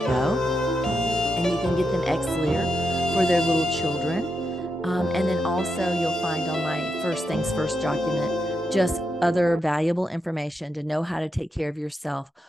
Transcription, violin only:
\new Staff \with { instrumentName = "Violin" } { \time 3/4 \key f \major \tempo 4 = 76 c''4 f''8. d''16 c''8. e''16 | f''2~ f''8 r8 | c''8. e''16 f''4 e''8. d''16 | c''2~ c''8 r8 | }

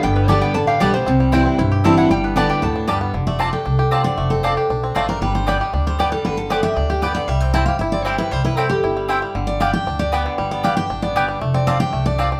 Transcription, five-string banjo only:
\new Staff \with { instrumentName = "Five-string banjo" } { \time 4/4 \key g \mixolydian \tempo 4 = 232 <b d'>8 g8 d'8 b8 d'8 g'8 g8 d'8 | c'8 g8 e'8 c'8 e'8 g'8 g8 e'8 | g8 b8 d'8 g'8 b8 d'8 g8 b8 | d8 a8 d'8 g'8 d'8 g'8 c'8 d8 |
a8 c'8 d'8 g'8 d'8 c'8 a8 d'8 | g8 d'8 g8 g'8 d'8 g8 d'8 g8 | d4 d'8 g'8 d'8 g'8 b8 d8 | g8 c'8 e'8 g'8 e'8 c'8 g8 e'8 |
g8 e'8 g8 g'8 e'8 g8 e'8 g8 | d4 d'8 g'8 d'8 g'8 b8 d8 | g8 b8 d'8 g'8 d'8 b8 g8 d'8 | a8 c'8 d'8 g'8 a8 d'8 g'8 d'8 | }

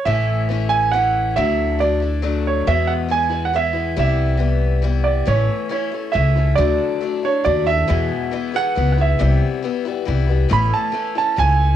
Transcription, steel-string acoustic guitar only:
\new Staff \with { instrumentName = "Steel-string acoustic guitar" } { \time 3/4 \key a \major \tempo 4 = 138 <a, e a cis' e'>4 <e a cis' e'>4 <e a cis' e'>4 | <d fis a d' e'>4 <fis a d' e'>8 <a d' e'>8 <fis a d' e'>4 | <e, b, e gis b e'>4 <e gis b e'>8 <e gis b e'>8 <e gis b e'>8 <e gis b e'>8 | <c e g b e'>4 <e g b e'>4 <e g b e'>4 |
<a, e a cis' e'>4 <e a cis' e'>8 <a cis' e'>8 <e a cis' e'>8 <a cis' e'>8 | <d fis a d' e'>4 <fis a d' e'>8 <a d' e'>8 <fis a d' e'>8 <a d' e'>8 | <e, b, e gis b e'>4 <e gis b e'>8 <e gis b e'>8 <e gis b e'>8 <e gis b e'>8 | <c e g b e'>4 <e g b e'>8 <g b e'>8 <e g b e'>8 <g b e'>8 |
<a, e a cis' e'>4 <e a cis' e'>8 <a cis' e'>8 <e a cis' e'>4 | }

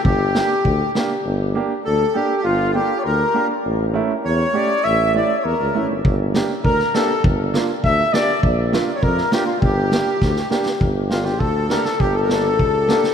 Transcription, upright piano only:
\new Staff \with { instrumentName = "Upright piano" } { \time 2/4 \tempo 4 = 101 r8 <bes d' g'>16 r8. <bes d' g'>16 r16 | r8 <bes d' g'>16 r8. <bes d' g'>16 r16 | r8 <bes d' g'>16 r8. <bes d' g'>16 r16 | r8 <a cis' e'>16 r8. <a cis' g'>16 r16 |
r8 <a cis' e'>16 r8. <a cis' e'>16 r16 | r8 <bes d' g'>16 r8. <bes d' g'>16 r16 | r8 <bes d' f'>16 r8. <bes d' g'>16 r16 | r8 <bes d' f'>16 r8. <bes d' f'>16 r16 |
r8 <bes d' g'>16 r8. <bes d' g'>16 r16 | r8 <bes d' g'>16 r8. <bes d' g'>16 r16 | r8 <bes d' g'>16 r8. <bes d' g'>16 r16 | }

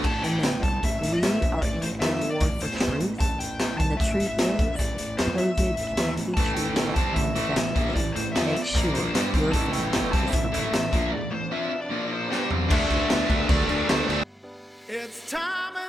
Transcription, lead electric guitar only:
\new Staff \with { instrumentName = "Lead electric guitar" } { \time 4/4 \key a \minor \tempo 4 = 152 a''8 g''4 a''8 e''8. e''4~ e''16 | d''8 c''8 e''8. d''8. c''4 r8 | a''8 g''4 a''8 e''8. e''4~ e''16 | d''4 c''8 e''2 r8 |
a''8 g''4 a''8 e''8. e''4~ e''16 | d''8 c''8 e''8. d''8. c''4 r8 | a''8 g''4 a''8 e''8. e''4~ e''16 | d''8 c''8 e''8. d''8. c''4 r8 |
e''2 d''4 c''4 | }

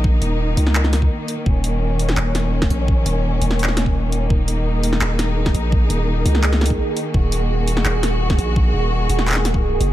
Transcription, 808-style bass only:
\new Staff \with { instrumentName = "808-style bass" } { \clef bass \time 4/4 \key ees \minor \tempo 4 = 169 bes,,8 ees,,4 des,4. r4 | ees,,2 ees,,4. bes,,8~ | bes,,8 ees,,4 ees,,2~ ees,,8 | ees,,2 ees,,4. bes,,8~ |
bes,,8 ees,,4 des,4. r4 | ees,,2 ees,,4. bes,,8~ | bes,,8 ees,,4 ees,,2 ges,,8 | }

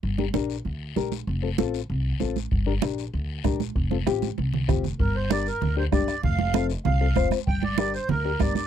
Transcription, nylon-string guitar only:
\new Staff \with { instrumentName = "Nylon-string guitar" } { \time 4/4 \key g \minor \tempo 4 = 194 r8 <d' g' bes'>8 <d' g' bes'>8 r4. <d' g' bes'>8 r8 | r8 <c' f' a'>8 <c' f' a'>8 r4. <c' f' a'>8 r8 | r8 <d' g' bes'>8 <d' g' bes'>8 r4. <d' g' bes'>8 r8 | r8 <c' f' a'>8 <c' f' g'>8 r4. <c' f' g'>8 r8 |
r4 <d' g' bes'>8 r4 <d' g' bes'>8 <d' g' bes'>8 r8 | r4 <c' f' a'>8 r4 <c' f' a'>8 <c' f' c''>8 r8 | r4 <d' g' bes'>8 r4 <d' g' bes'>8 <d' g' bes'>8 r8 | }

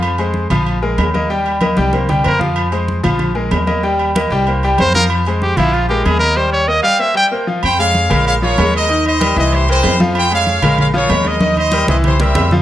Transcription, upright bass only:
\new Staff \with { instrumentName = "Upright bass" } { \clef bass \time 4/4 \key f \minor \tempo 4 = 190 f,4. bes,,4. ees,4~ | ees,4. c,4. f,4~ | f,4. bes,,4. ees,4~ | ees,4. c,4. f,4~ |
f,4. bes,,4. ees,4~ | ees,4. r2 r8 | f,4. bes,,4. ees,4~ | ees,4. c,4. f,4~ |
f,4. bes,,4. ees,4~ | ees,4. c,4. f,4 | }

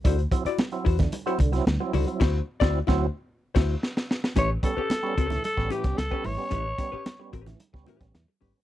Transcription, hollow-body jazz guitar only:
\new Staff \with { instrumentName = "Hollow-body jazz guitar" } { \time 4/4 \key a \mixolydian \tempo 4 = 111 <e' fis' c''>16 r8 <e' fis' d''>16 r8 <e' fis' c''>16 r8 <e' fis' c''>16 r4 <e' fis' c''>16 r16 | <e' fis' c''>8 r16 <e' fis' d''>8 <e' fis' c''>8 r8. <e' fis' c''>8 r4 | <cis' g' b'>16 r8 <cis' g' b'>16 r8 <cis' g' b'>16 r8. <cis' g' b'>16 r8 <cis' g' b'>16 r8 | <cis' g' b'>16 r8 <cis' g' b'>16 r8 <cis' g' b'>16 r8. <cis' g' b'>16 r8. <cis' g' b'>16 r16 | }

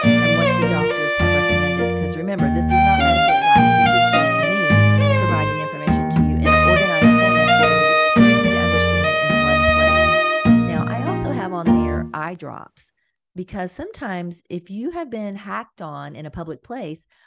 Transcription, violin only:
\new Staff \with { instrumentName = "Violin" } { \time 4/4 \key ees \major \tempo 4 = 103 \tuplet 3/2 { d''4 c''8 } bes'8 d''2 r8 | r8 g''8 f''8 g''16 aes''16 g''8 f''8 ees''8 d''8~ | d''8 c''4. r4 ees''8 d''8 | ees''8. f''16 ees''4 d''8 d''4 ees''8~ |
ees''2. r4 | r1 | }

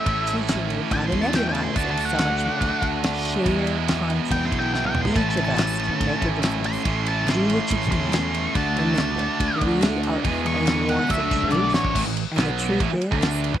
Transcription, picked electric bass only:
\new Staff \with { instrumentName = "Picked electric bass" } { \clef bass \time 4/4 \key a \major \tempo 4 = 141 a,,2 a,,8 e,4. | d,2 d,16 r16 d,4. | e,2 e,8 b,,4. | a,,2 a,,16 r16 a,,4. |
a,,2 a,,8 e,4. | d,2 d,16 r16 d,4. | e,2 d,8 cis,8 b,,8 a,,8 | a,,16 a,,8 r16 b,,4 a,,16 r8 d,4 a,,16 | }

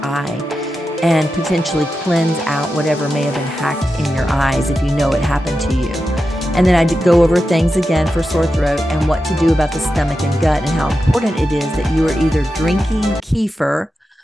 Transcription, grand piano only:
\new Staff \with { instrumentName = "Grand piano" } { \time 4/4 \key g \mixolydian \tempo 4 = 127 r8 <f e' d''>16 r8. <f e' d''>16 r8. <f e' d''>8 r8 <f e' c''>8 | r8 <a g' b'>16 r8. <a g' b'>16 r8. <a g' b'>8 r8 <a g' a'>8 | r8 <a g' d''>16 r8. <a g' d''>16 r8. <a g' d''>8 r8 <a g' c''>8 | r8 <a e' c''>16 r8. <a e' c''>16 r8. <a e' c''>8 r8 <a e' a'>8 |
r8 <f e' d''>16 r8. <f e' d''>16 r8. <f e' d''>8 r8 <f e' c''>8 | r8 <a g' b'>16 r8. <a g' b'>16 r8. <a g' b'>8 r8 <a g' a'>8 | r8 <a g' d''>16 r8. <a g' d''>16 r8. <a g' d''>8 r8 <a g' c''>8 | }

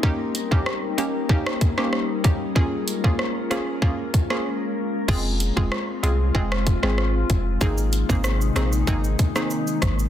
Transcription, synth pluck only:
\new Staff \with { instrumentName = "Synth pluck" } { \time 4/4 \key f \minor \tempo 4 = 95 <bes des' ees' g'>8. <bes des' ees' g'>16 r8 <bes des' ees' g'>16 r16 <bes des' ees' g'>16 r8 <bes des' ees' g'>16 r8 <bes des' ees' g'>16 r16 | <bes des' f' aes'>8. <bes des' f' aes'>16 r8 <bes des' f' aes'>16 r16 <bes des' f' aes'>16 r8 <bes des' f' aes'>16 r4 | <aes c' f' aes'>16 r8 <aes c' f' aes'>16 r8 <aes c' f' aes'>16 r16 <aes c' f' aes'>16 r8 <aes c' f' aes'>16 r4 | <bes c' ees' aes'>16 r8 <bes c' ees' aes'>16 r8 <bes c' ees' aes'>16 r16 <bes c' ees' aes'>16 r8 <bes c' ees' aes'>16 r4 | }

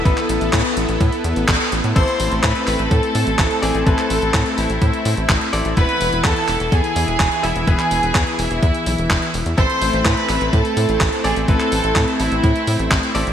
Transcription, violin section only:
\new Staff \with { instrumentName = "Violin section" } { \time 4/4 \key c \major \tempo 4 = 126 r1 | \key a \minor <c'' c'''>4 <b' b''>4 <a' a''>4. <gis' gis''>8 | <a' a''>4. <e' e''>2 r8 | <b' b''>4 <a' a''>4 <gis' gis''>4. <e' e''>8 |
<gis' gis''>4. <e' e''>2 r8 | <c'' c'''>4 <b' b''>4 <a' a''>4. <gis' gis''>8 | <a' a''>4. <e' e''>2 r8 | }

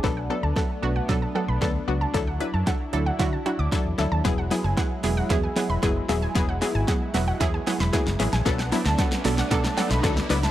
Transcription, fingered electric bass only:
\new Staff \with { instrumentName = "Fingered electric bass" } { \clef bass \time 4/4 \key b \dorian \tempo 4 = 114 r8. d,16 r8 b,,8 b,8 r16 b,,16 r8 cis,8 | d,8. fis,16 r8 d,8 d8 r16 d,16 r16 e,16 d,16 dis,16 | e,,8. fis,,16 r8 e,,8 e,8 r16 e,,16 fis,,8 dis,,8 | e,,8. gis,,16 r8 e,,8 e,8 r16 e,,16 r16 fis,,16 a,,16 ais,,16 |
b,,8. d,16 r8 b,,8 b,8 r16 b,,16 d,8 cis,8 | }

